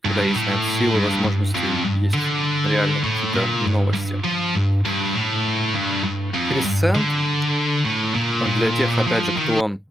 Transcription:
\new Staff \with { instrumentName = "Distorted electric guitar" } { \clef bass \time 4/4 \key g \minor \tempo 4 = 100 g,8 a,4 g,8 g,8 f,8 g,8 d8~ | d4 a,8 bes,8 g,8 g,8 f8 g,8 | g,8 a,4 g,8 g,8 f,8 g,8 d8~ | d4 a,8 bes,8 bes,4 f8 ees8 | }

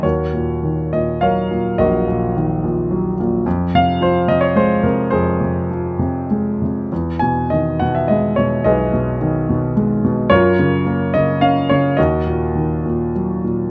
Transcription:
<<
  \new Staff \with { instrumentName = "Grand piano" } { \time 3/4 \key f \phrygian \tempo 4 = 106 << { des''4. ees''8 f''4 | ees''2~ ees''8 r8 | r8 f''8 c''8 ees''16 des''16 c''8 bes'8 | c''2 r4 |
r8 gis''8 dis''8 ges''16 e''16 dis''8 des''8 | dis''2 r4 | des''4 r8 ees''8 f''8 des''8 | ees''2 r4 | } \\ { <ges' bes'>4. r8 <bes' des''>4 | <ges' bes'>2~ <ges' bes'>8 r8 | r2. | aes'2 r4 |
r2. | <gis' b'>2 r4 | <f' bes'>4. r4. | <ges' bes'>2 r4 | } >> }
  \new Staff \with { instrumentName = "Grand piano" } { \clef bass \time 3/4 \key f \phrygian ees,8 bes,8 ees8 bes,8 ges8 bes,8 | bes,,8 bes,8 ees8 bes,8 ges8 bes,8 | f,8 c8 f8 c8 aes8 c8 | f,8 c8 f8 c8 aes8 c8 |
e,8 b,8 dis8 b,8 gis8 b,8 | b,,8 b,8 dis8 b,8 gis8 b,8 | ges,8 des8 bes8 des8 des'8 des8 | ees,8 bes,8 ees8 bes,8 ges8 bes,8 | }
>>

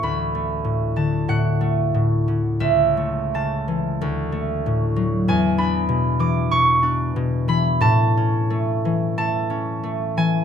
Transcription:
<<
  \new Staff \with { instrumentName = "Harp" } { \time 4/4 \key a \major \tempo 4 = 92 b''4. a''8 fis''2 | e''4 a''2. | gis''8 b''4 d'''8 cis'''4. b''8 | a''2 a''4. gis''8 | }
  \new Staff \with { instrumentName = "Harp" } { \clef bass \time 4/4 \key a \major <d, a>8 a8 a,8 d8 a,8 a8 a,8 d8 | cis,8 a8 cis8 e8 d,8 a8 a,8 fis8 | e,8 d'8 b,8 e8 b,8 d'8 b,8 e8 | a,8 cis'8 a8 e8 a8 cis'8 a8 e8 | }
>>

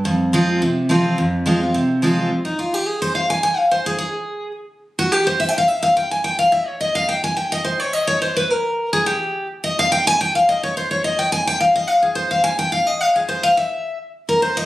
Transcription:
\new Staff \with { instrumentName = "Steel-string acoustic guitar" } { \time 4/4 \key f \minor \tempo 4 = 213 << { r4 <f aes c' f'>4 r4 <f aes c' f'>4 | r4 <f aes c' f'>8 <c' f'>8 r4 <f aes c' f'>4 | r8 ees'8 f'8 g'8 aes'8 c''8 f''8 aes''8 | aes''8 f''8 c''8 aes'8 aes'2 |
r4. ges'8 g'8 c''8 \tuplet 3/2 { e''8 g''8 f''8 } | e''8 f''8 g''8 aes''8 g''8 f''8 e''8 des''8 | ees''8 f''8 g''8 aes''8 g''8 ees''8 c''8 des''8 | ees''8 des''8 c''8 b'8 bes'4. aes'8 |
g'4. r8 ees''8 f''8 g''8 aes''8 | g''8 f''8 ees''8 des''8 c''8 des''8 ees''8 g''8 | aes''8 g''8 f''8 ees''8 f''8 aes'8 c''8 f''8 | aes''8 g''8 f''8 ees''8 f''8 aes'8 c''8 f''8 |
e''4. r4 bes'8 c''8 ees''8 | } \\ { f,2 c2 | f,2 c2 | r1 | r1 |
r1 | r1 | r1 | r1 |
r1 | r1 | r1 | r1 |
r1 | } >> }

